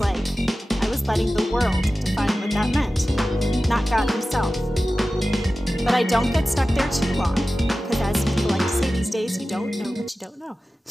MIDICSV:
0, 0, Header, 1, 5, 480
1, 0, Start_track
1, 0, Tempo, 451128
1, 32, Time_signature, 4, 2, 24, 8
1, 10729, End_track
2, 0, Start_track
2, 0, Title_t, "Ambient pad"
2, 0, Program_c, 0, 92
2, 1954, Note_on_c, 0, 56, 84
2, 1955, Note_on_c, 0, 66, 78
2, 1955, Note_on_c, 0, 70, 79
2, 1955, Note_on_c, 0, 71, 93
2, 1956, Note_on_c, 0, 63, 79
2, 5754, Note_off_c, 0, 56, 0
2, 5755, Note_off_c, 0, 63, 0
2, 5755, Note_off_c, 0, 66, 0
2, 5755, Note_off_c, 0, 71, 0
2, 5793, Note_on_c, 0, 54, 83
2, 5794, Note_on_c, 0, 65, 78
2, 5794, Note_on_c, 0, 68, 78
2, 5795, Note_on_c, 0, 61, 78
2, 9591, Note_off_c, 0, 70, 0
2, 9594, Note_off_c, 0, 54, 0
2, 9595, Note_off_c, 0, 61, 0
2, 9595, Note_off_c, 0, 65, 0
2, 9595, Note_off_c, 0, 68, 0
2, 9635, Note_on_c, 0, 44, 80
2, 9635, Note_on_c, 0, 56, 74
2, 9635, Note_on_c, 0, 66, 74
2, 9637, Note_on_c, 0, 59, 74
2, 9637, Note_on_c, 0, 70, 88
2, 10729, Note_off_c, 0, 44, 0
2, 10729, Note_off_c, 0, 56, 0
2, 10729, Note_off_c, 0, 59, 0
2, 10729, Note_off_c, 0, 66, 0
2, 10729, Note_off_c, 0, 70, 0
2, 10729, End_track
3, 0, Start_track
3, 0, Title_t, "Tonewheel organ"
3, 0, Program_c, 1, 16
3, 395, Note_on_c, 1, 58, 77
3, 493, Note_off_c, 1, 58, 0
3, 1230, Note_on_c, 1, 65, 74
3, 1699, Note_off_c, 1, 65, 0
3, 1710, Note_on_c, 1, 54, 75
3, 1939, Note_off_c, 1, 54, 0
3, 1952, Note_on_c, 1, 56, 80
3, 2015, Note_off_c, 1, 56, 0
3, 2193, Note_on_c, 1, 54, 94
3, 2297, Note_off_c, 1, 54, 0
3, 2318, Note_on_c, 1, 61, 75
3, 2415, Note_off_c, 1, 61, 0
3, 2433, Note_on_c, 1, 56, 94
3, 2785, Note_off_c, 1, 56, 0
3, 2796, Note_on_c, 1, 59, 98
3, 2894, Note_off_c, 1, 59, 0
3, 2912, Note_on_c, 1, 56, 80
3, 2975, Note_off_c, 1, 56, 0
3, 3276, Note_on_c, 1, 61, 72
3, 3374, Note_off_c, 1, 61, 0
3, 3514, Note_on_c, 1, 63, 73
3, 3574, Note_off_c, 1, 63, 0
3, 3630, Note_on_c, 1, 56, 75
3, 3749, Note_off_c, 1, 56, 0
3, 3754, Note_on_c, 1, 59, 99
3, 3852, Note_off_c, 1, 59, 0
3, 4234, Note_on_c, 1, 61, 76
3, 4333, Note_off_c, 1, 61, 0
3, 5069, Note_on_c, 1, 66, 73
3, 5539, Note_off_c, 1, 66, 0
3, 5547, Note_on_c, 1, 56, 75
3, 5778, Note_off_c, 1, 56, 0
3, 5788, Note_on_c, 1, 54, 80
3, 5853, Note_off_c, 1, 54, 0
3, 6029, Note_on_c, 1, 53, 98
3, 6135, Note_off_c, 1, 53, 0
3, 6154, Note_on_c, 1, 58, 78
3, 6252, Note_off_c, 1, 58, 0
3, 6268, Note_on_c, 1, 54, 101
3, 6622, Note_off_c, 1, 54, 0
3, 6634, Note_on_c, 1, 58, 99
3, 6732, Note_off_c, 1, 58, 0
3, 6750, Note_on_c, 1, 54, 84
3, 6814, Note_off_c, 1, 54, 0
3, 7114, Note_on_c, 1, 58, 74
3, 7213, Note_off_c, 1, 58, 0
3, 7354, Note_on_c, 1, 61, 74
3, 7414, Note_off_c, 1, 61, 0
3, 7469, Note_on_c, 1, 54, 77
3, 7589, Note_off_c, 1, 54, 0
3, 7593, Note_on_c, 1, 58, 99
3, 7692, Note_off_c, 1, 58, 0
3, 8073, Note_on_c, 1, 58, 78
3, 8172, Note_off_c, 1, 58, 0
3, 8910, Note_on_c, 1, 65, 78
3, 9379, Note_off_c, 1, 65, 0
3, 9390, Note_on_c, 1, 54, 75
3, 9620, Note_off_c, 1, 54, 0
3, 9630, Note_on_c, 1, 56, 72
3, 9694, Note_off_c, 1, 56, 0
3, 9871, Note_on_c, 1, 54, 91
3, 9976, Note_off_c, 1, 54, 0
3, 9995, Note_on_c, 1, 61, 71
3, 10093, Note_off_c, 1, 61, 0
3, 10110, Note_on_c, 1, 56, 92
3, 10463, Note_off_c, 1, 56, 0
3, 10475, Note_on_c, 1, 59, 89
3, 10573, Note_off_c, 1, 59, 0
3, 10592, Note_on_c, 1, 56, 73
3, 10655, Note_off_c, 1, 56, 0
3, 10729, End_track
4, 0, Start_track
4, 0, Title_t, "Detuned saw bass"
4, 0, Program_c, 2, 39
4, 31, Note_on_c, 2, 30, 100
4, 362, Note_off_c, 2, 30, 0
4, 395, Note_on_c, 2, 30, 100
4, 492, Note_off_c, 2, 30, 0
4, 748, Note_on_c, 2, 30, 86
4, 951, Note_off_c, 2, 30, 0
4, 992, Note_on_c, 2, 37, 85
4, 1357, Note_on_c, 2, 30, 96
4, 1373, Note_off_c, 2, 37, 0
4, 1452, Note_off_c, 2, 30, 0
4, 1596, Note_on_c, 2, 30, 92
4, 1920, Note_off_c, 2, 30, 0
4, 1953, Note_on_c, 2, 32, 98
4, 2283, Note_off_c, 2, 32, 0
4, 2317, Note_on_c, 2, 32, 100
4, 2413, Note_off_c, 2, 32, 0
4, 2673, Note_on_c, 2, 32, 87
4, 2873, Note_off_c, 2, 32, 0
4, 2913, Note_on_c, 2, 27, 84
4, 3243, Note_off_c, 2, 27, 0
4, 3277, Note_on_c, 2, 32, 101
4, 3474, Note_off_c, 2, 32, 0
4, 3516, Note_on_c, 2, 32, 94
4, 3840, Note_off_c, 2, 32, 0
4, 3872, Note_on_c, 2, 32, 102
4, 4203, Note_off_c, 2, 32, 0
4, 4237, Note_on_c, 2, 32, 100
4, 4332, Note_off_c, 2, 32, 0
4, 4593, Note_on_c, 2, 32, 87
4, 4793, Note_off_c, 2, 32, 0
4, 4834, Note_on_c, 2, 27, 85
4, 5163, Note_off_c, 2, 27, 0
4, 5198, Note_on_c, 2, 32, 103
4, 5394, Note_off_c, 2, 32, 0
4, 5438, Note_on_c, 2, 32, 95
4, 5761, Note_off_c, 2, 32, 0
4, 5792, Note_on_c, 2, 30, 101
4, 6122, Note_off_c, 2, 30, 0
4, 6157, Note_on_c, 2, 30, 101
4, 6252, Note_off_c, 2, 30, 0
4, 6511, Note_on_c, 2, 30, 89
4, 6712, Note_off_c, 2, 30, 0
4, 6750, Note_on_c, 2, 37, 84
4, 7082, Note_off_c, 2, 37, 0
4, 7115, Note_on_c, 2, 30, 102
4, 7313, Note_off_c, 2, 30, 0
4, 7355, Note_on_c, 2, 30, 98
4, 7679, Note_off_c, 2, 30, 0
4, 7711, Note_on_c, 2, 30, 99
4, 8042, Note_off_c, 2, 30, 0
4, 8075, Note_on_c, 2, 30, 104
4, 8171, Note_off_c, 2, 30, 0
4, 8433, Note_on_c, 2, 30, 89
4, 8633, Note_off_c, 2, 30, 0
4, 8672, Note_on_c, 2, 37, 84
4, 9002, Note_off_c, 2, 37, 0
4, 9037, Note_on_c, 2, 42, 80
4, 9234, Note_off_c, 2, 42, 0
4, 9275, Note_on_c, 2, 37, 92
4, 9599, Note_off_c, 2, 37, 0
4, 10729, End_track
5, 0, Start_track
5, 0, Title_t, "Drums"
5, 28, Note_on_c, 9, 54, 29
5, 30, Note_on_c, 9, 36, 108
5, 30, Note_on_c, 9, 42, 86
5, 134, Note_off_c, 9, 54, 0
5, 136, Note_off_c, 9, 36, 0
5, 136, Note_off_c, 9, 42, 0
5, 155, Note_on_c, 9, 38, 46
5, 261, Note_off_c, 9, 38, 0
5, 268, Note_on_c, 9, 54, 73
5, 270, Note_on_c, 9, 42, 69
5, 374, Note_off_c, 9, 54, 0
5, 376, Note_off_c, 9, 42, 0
5, 393, Note_on_c, 9, 54, 40
5, 499, Note_off_c, 9, 54, 0
5, 507, Note_on_c, 9, 54, 31
5, 511, Note_on_c, 9, 38, 112
5, 511, Note_on_c, 9, 42, 85
5, 614, Note_off_c, 9, 54, 0
5, 617, Note_off_c, 9, 38, 0
5, 617, Note_off_c, 9, 42, 0
5, 636, Note_on_c, 9, 42, 43
5, 743, Note_off_c, 9, 42, 0
5, 746, Note_on_c, 9, 54, 72
5, 750, Note_on_c, 9, 38, 102
5, 750, Note_on_c, 9, 42, 78
5, 853, Note_off_c, 9, 54, 0
5, 857, Note_off_c, 9, 38, 0
5, 857, Note_off_c, 9, 42, 0
5, 872, Note_on_c, 9, 54, 40
5, 876, Note_on_c, 9, 38, 100
5, 876, Note_on_c, 9, 42, 77
5, 978, Note_off_c, 9, 54, 0
5, 982, Note_off_c, 9, 38, 0
5, 982, Note_off_c, 9, 42, 0
5, 987, Note_on_c, 9, 54, 30
5, 992, Note_on_c, 9, 42, 58
5, 1094, Note_off_c, 9, 54, 0
5, 1099, Note_off_c, 9, 42, 0
5, 1117, Note_on_c, 9, 42, 39
5, 1223, Note_off_c, 9, 42, 0
5, 1226, Note_on_c, 9, 54, 72
5, 1232, Note_on_c, 9, 36, 93
5, 1232, Note_on_c, 9, 42, 68
5, 1333, Note_off_c, 9, 54, 0
5, 1338, Note_off_c, 9, 36, 0
5, 1339, Note_off_c, 9, 42, 0
5, 1352, Note_on_c, 9, 54, 40
5, 1458, Note_off_c, 9, 54, 0
5, 1468, Note_on_c, 9, 54, 30
5, 1472, Note_on_c, 9, 38, 113
5, 1472, Note_on_c, 9, 42, 84
5, 1574, Note_off_c, 9, 54, 0
5, 1578, Note_off_c, 9, 38, 0
5, 1578, Note_off_c, 9, 42, 0
5, 1707, Note_on_c, 9, 54, 69
5, 1712, Note_on_c, 9, 36, 92
5, 1712, Note_on_c, 9, 42, 67
5, 1814, Note_off_c, 9, 54, 0
5, 1818, Note_off_c, 9, 36, 0
5, 1819, Note_off_c, 9, 42, 0
5, 1832, Note_on_c, 9, 54, 42
5, 1836, Note_on_c, 9, 36, 94
5, 1939, Note_off_c, 9, 54, 0
5, 1943, Note_off_c, 9, 36, 0
5, 1947, Note_on_c, 9, 54, 29
5, 1952, Note_on_c, 9, 36, 109
5, 1952, Note_on_c, 9, 42, 87
5, 2054, Note_off_c, 9, 54, 0
5, 2059, Note_off_c, 9, 36, 0
5, 2059, Note_off_c, 9, 42, 0
5, 2078, Note_on_c, 9, 42, 43
5, 2185, Note_off_c, 9, 42, 0
5, 2187, Note_on_c, 9, 54, 71
5, 2192, Note_on_c, 9, 42, 69
5, 2294, Note_off_c, 9, 54, 0
5, 2298, Note_off_c, 9, 42, 0
5, 2313, Note_on_c, 9, 54, 39
5, 2317, Note_on_c, 9, 42, 42
5, 2419, Note_off_c, 9, 54, 0
5, 2424, Note_off_c, 9, 42, 0
5, 2429, Note_on_c, 9, 39, 102
5, 2429, Note_on_c, 9, 54, 29
5, 2433, Note_on_c, 9, 38, 109
5, 2433, Note_on_c, 9, 42, 88
5, 2535, Note_off_c, 9, 39, 0
5, 2535, Note_off_c, 9, 54, 0
5, 2540, Note_off_c, 9, 38, 0
5, 2540, Note_off_c, 9, 42, 0
5, 2668, Note_on_c, 9, 54, 70
5, 2673, Note_on_c, 9, 42, 66
5, 2774, Note_off_c, 9, 54, 0
5, 2780, Note_off_c, 9, 42, 0
5, 2792, Note_on_c, 9, 54, 40
5, 2899, Note_off_c, 9, 54, 0
5, 2907, Note_on_c, 9, 54, 29
5, 2913, Note_on_c, 9, 36, 106
5, 2913, Note_on_c, 9, 42, 86
5, 3014, Note_off_c, 9, 54, 0
5, 3019, Note_off_c, 9, 36, 0
5, 3019, Note_off_c, 9, 42, 0
5, 3149, Note_on_c, 9, 54, 70
5, 3152, Note_on_c, 9, 36, 92
5, 3152, Note_on_c, 9, 42, 65
5, 3255, Note_off_c, 9, 54, 0
5, 3258, Note_off_c, 9, 36, 0
5, 3258, Note_off_c, 9, 42, 0
5, 3275, Note_on_c, 9, 54, 39
5, 3277, Note_on_c, 9, 36, 92
5, 3381, Note_off_c, 9, 54, 0
5, 3383, Note_off_c, 9, 36, 0
5, 3390, Note_on_c, 9, 39, 102
5, 3390, Note_on_c, 9, 54, 29
5, 3392, Note_on_c, 9, 38, 113
5, 3392, Note_on_c, 9, 42, 86
5, 3497, Note_off_c, 9, 39, 0
5, 3497, Note_off_c, 9, 54, 0
5, 3498, Note_off_c, 9, 38, 0
5, 3498, Note_off_c, 9, 42, 0
5, 3631, Note_on_c, 9, 54, 68
5, 3634, Note_on_c, 9, 42, 68
5, 3737, Note_off_c, 9, 54, 0
5, 3741, Note_off_c, 9, 42, 0
5, 3754, Note_on_c, 9, 54, 40
5, 3760, Note_on_c, 9, 42, 45
5, 3861, Note_off_c, 9, 54, 0
5, 3866, Note_off_c, 9, 42, 0
5, 3870, Note_on_c, 9, 54, 29
5, 3873, Note_on_c, 9, 36, 107
5, 3875, Note_on_c, 9, 42, 85
5, 3976, Note_off_c, 9, 54, 0
5, 3979, Note_off_c, 9, 36, 0
5, 3981, Note_off_c, 9, 42, 0
5, 3999, Note_on_c, 9, 38, 47
5, 4105, Note_off_c, 9, 38, 0
5, 4108, Note_on_c, 9, 54, 71
5, 4112, Note_on_c, 9, 42, 70
5, 4215, Note_off_c, 9, 54, 0
5, 4219, Note_off_c, 9, 42, 0
5, 4233, Note_on_c, 9, 54, 39
5, 4339, Note_off_c, 9, 54, 0
5, 4350, Note_on_c, 9, 38, 112
5, 4350, Note_on_c, 9, 39, 98
5, 4350, Note_on_c, 9, 42, 84
5, 4350, Note_on_c, 9, 54, 29
5, 4456, Note_off_c, 9, 39, 0
5, 4456, Note_off_c, 9, 54, 0
5, 4457, Note_off_c, 9, 38, 0
5, 4457, Note_off_c, 9, 42, 0
5, 4477, Note_on_c, 9, 42, 44
5, 4583, Note_off_c, 9, 42, 0
5, 4589, Note_on_c, 9, 54, 69
5, 4591, Note_on_c, 9, 42, 65
5, 4696, Note_off_c, 9, 54, 0
5, 4697, Note_off_c, 9, 42, 0
5, 4714, Note_on_c, 9, 54, 40
5, 4717, Note_on_c, 9, 38, 43
5, 4820, Note_off_c, 9, 54, 0
5, 4823, Note_off_c, 9, 38, 0
5, 4829, Note_on_c, 9, 54, 29
5, 4832, Note_on_c, 9, 42, 85
5, 4935, Note_off_c, 9, 54, 0
5, 4938, Note_off_c, 9, 42, 0
5, 5068, Note_on_c, 9, 54, 71
5, 5070, Note_on_c, 9, 42, 66
5, 5071, Note_on_c, 9, 36, 92
5, 5175, Note_off_c, 9, 54, 0
5, 5177, Note_off_c, 9, 36, 0
5, 5177, Note_off_c, 9, 42, 0
5, 5193, Note_on_c, 9, 54, 39
5, 5300, Note_off_c, 9, 54, 0
5, 5310, Note_on_c, 9, 39, 99
5, 5310, Note_on_c, 9, 54, 30
5, 5311, Note_on_c, 9, 38, 102
5, 5311, Note_on_c, 9, 42, 75
5, 5417, Note_off_c, 9, 38, 0
5, 5417, Note_off_c, 9, 39, 0
5, 5417, Note_off_c, 9, 42, 0
5, 5417, Note_off_c, 9, 54, 0
5, 5548, Note_on_c, 9, 54, 70
5, 5550, Note_on_c, 9, 42, 61
5, 5654, Note_off_c, 9, 54, 0
5, 5657, Note_off_c, 9, 42, 0
5, 5673, Note_on_c, 9, 54, 41
5, 5675, Note_on_c, 9, 38, 105
5, 5675, Note_on_c, 9, 42, 81
5, 5779, Note_off_c, 9, 54, 0
5, 5781, Note_off_c, 9, 38, 0
5, 5781, Note_off_c, 9, 42, 0
5, 5790, Note_on_c, 9, 54, 30
5, 5791, Note_on_c, 9, 36, 108
5, 5791, Note_on_c, 9, 42, 86
5, 5896, Note_off_c, 9, 54, 0
5, 5898, Note_off_c, 9, 36, 0
5, 5898, Note_off_c, 9, 42, 0
5, 5915, Note_on_c, 9, 42, 43
5, 6022, Note_off_c, 9, 42, 0
5, 6028, Note_on_c, 9, 54, 74
5, 6033, Note_on_c, 9, 42, 70
5, 6134, Note_off_c, 9, 54, 0
5, 6139, Note_off_c, 9, 42, 0
5, 6153, Note_on_c, 9, 54, 41
5, 6156, Note_on_c, 9, 42, 42
5, 6259, Note_off_c, 9, 54, 0
5, 6263, Note_off_c, 9, 42, 0
5, 6268, Note_on_c, 9, 39, 100
5, 6268, Note_on_c, 9, 54, 30
5, 6272, Note_on_c, 9, 38, 118
5, 6272, Note_on_c, 9, 42, 87
5, 6375, Note_off_c, 9, 39, 0
5, 6375, Note_off_c, 9, 54, 0
5, 6378, Note_off_c, 9, 38, 0
5, 6378, Note_off_c, 9, 42, 0
5, 6509, Note_on_c, 9, 54, 72
5, 6511, Note_on_c, 9, 42, 68
5, 6616, Note_off_c, 9, 54, 0
5, 6617, Note_off_c, 9, 42, 0
5, 6635, Note_on_c, 9, 54, 41
5, 6741, Note_off_c, 9, 54, 0
5, 6750, Note_on_c, 9, 42, 88
5, 6750, Note_on_c, 9, 54, 31
5, 6751, Note_on_c, 9, 36, 110
5, 6856, Note_off_c, 9, 42, 0
5, 6857, Note_off_c, 9, 36, 0
5, 6857, Note_off_c, 9, 54, 0
5, 6990, Note_on_c, 9, 42, 68
5, 6990, Note_on_c, 9, 54, 74
5, 6991, Note_on_c, 9, 36, 93
5, 7096, Note_off_c, 9, 42, 0
5, 7096, Note_off_c, 9, 54, 0
5, 7097, Note_off_c, 9, 36, 0
5, 7114, Note_on_c, 9, 54, 39
5, 7115, Note_on_c, 9, 36, 94
5, 7221, Note_off_c, 9, 54, 0
5, 7222, Note_off_c, 9, 36, 0
5, 7231, Note_on_c, 9, 38, 116
5, 7231, Note_on_c, 9, 42, 88
5, 7232, Note_on_c, 9, 39, 102
5, 7232, Note_on_c, 9, 54, 30
5, 7337, Note_off_c, 9, 38, 0
5, 7337, Note_off_c, 9, 42, 0
5, 7339, Note_off_c, 9, 39, 0
5, 7339, Note_off_c, 9, 54, 0
5, 7471, Note_on_c, 9, 54, 72
5, 7472, Note_on_c, 9, 38, 105
5, 7472, Note_on_c, 9, 42, 79
5, 7577, Note_off_c, 9, 54, 0
5, 7578, Note_off_c, 9, 38, 0
5, 7578, Note_off_c, 9, 42, 0
5, 7595, Note_on_c, 9, 54, 41
5, 7701, Note_off_c, 9, 54, 0
5, 7711, Note_on_c, 9, 36, 84
5, 7711, Note_on_c, 9, 42, 60
5, 7712, Note_on_c, 9, 54, 31
5, 7817, Note_off_c, 9, 42, 0
5, 7818, Note_off_c, 9, 36, 0
5, 7818, Note_off_c, 9, 54, 0
5, 7836, Note_on_c, 9, 38, 100
5, 7836, Note_on_c, 9, 42, 78
5, 7942, Note_off_c, 9, 38, 0
5, 7942, Note_off_c, 9, 42, 0
5, 7951, Note_on_c, 9, 54, 76
5, 8058, Note_off_c, 9, 54, 0
5, 8075, Note_on_c, 9, 42, 61
5, 8075, Note_on_c, 9, 54, 41
5, 8076, Note_on_c, 9, 36, 84
5, 8182, Note_off_c, 9, 36, 0
5, 8182, Note_off_c, 9, 42, 0
5, 8182, Note_off_c, 9, 54, 0
5, 8190, Note_on_c, 9, 38, 103
5, 8190, Note_on_c, 9, 42, 77
5, 8192, Note_on_c, 9, 39, 101
5, 8192, Note_on_c, 9, 54, 32
5, 8297, Note_off_c, 9, 38, 0
5, 8297, Note_off_c, 9, 42, 0
5, 8298, Note_off_c, 9, 39, 0
5, 8298, Note_off_c, 9, 54, 0
5, 8431, Note_on_c, 9, 38, 99
5, 8431, Note_on_c, 9, 42, 76
5, 8433, Note_on_c, 9, 54, 76
5, 8537, Note_off_c, 9, 38, 0
5, 8537, Note_off_c, 9, 42, 0
5, 8539, Note_off_c, 9, 54, 0
5, 8556, Note_on_c, 9, 54, 42
5, 8662, Note_off_c, 9, 54, 0
5, 8671, Note_on_c, 9, 38, 103
5, 8671, Note_on_c, 9, 42, 78
5, 8671, Note_on_c, 9, 54, 32
5, 8777, Note_off_c, 9, 38, 0
5, 8777, Note_off_c, 9, 42, 0
5, 8777, Note_off_c, 9, 54, 0
5, 8796, Note_on_c, 9, 38, 101
5, 8796, Note_on_c, 9, 42, 75
5, 8902, Note_off_c, 9, 38, 0
5, 8902, Note_off_c, 9, 42, 0
5, 8911, Note_on_c, 9, 38, 103
5, 8911, Note_on_c, 9, 42, 80
5, 8911, Note_on_c, 9, 54, 76
5, 9017, Note_off_c, 9, 54, 0
5, 9018, Note_off_c, 9, 38, 0
5, 9018, Note_off_c, 9, 42, 0
5, 9036, Note_on_c, 9, 54, 41
5, 9037, Note_on_c, 9, 38, 100
5, 9037, Note_on_c, 9, 42, 77
5, 9142, Note_off_c, 9, 54, 0
5, 9143, Note_off_c, 9, 38, 0
5, 9143, Note_off_c, 9, 42, 0
5, 9151, Note_on_c, 9, 38, 115
5, 9151, Note_on_c, 9, 42, 84
5, 9153, Note_on_c, 9, 39, 99
5, 9153, Note_on_c, 9, 54, 31
5, 9257, Note_off_c, 9, 38, 0
5, 9257, Note_off_c, 9, 42, 0
5, 9259, Note_off_c, 9, 39, 0
5, 9259, Note_off_c, 9, 54, 0
5, 9391, Note_on_c, 9, 38, 106
5, 9391, Note_on_c, 9, 42, 81
5, 9394, Note_on_c, 9, 54, 75
5, 9498, Note_off_c, 9, 38, 0
5, 9498, Note_off_c, 9, 42, 0
5, 9500, Note_off_c, 9, 54, 0
5, 9517, Note_on_c, 9, 54, 43
5, 9624, Note_off_c, 9, 54, 0
5, 9632, Note_on_c, 9, 54, 30
5, 9738, Note_off_c, 9, 54, 0
5, 9871, Note_on_c, 9, 54, 71
5, 9977, Note_off_c, 9, 54, 0
5, 9996, Note_on_c, 9, 54, 40
5, 10102, Note_off_c, 9, 54, 0
5, 10112, Note_on_c, 9, 54, 30
5, 10219, Note_off_c, 9, 54, 0
5, 10350, Note_on_c, 9, 54, 71
5, 10457, Note_off_c, 9, 54, 0
5, 10475, Note_on_c, 9, 54, 41
5, 10581, Note_off_c, 9, 54, 0
5, 10591, Note_on_c, 9, 54, 30
5, 10697, Note_off_c, 9, 54, 0
5, 10729, End_track
0, 0, End_of_file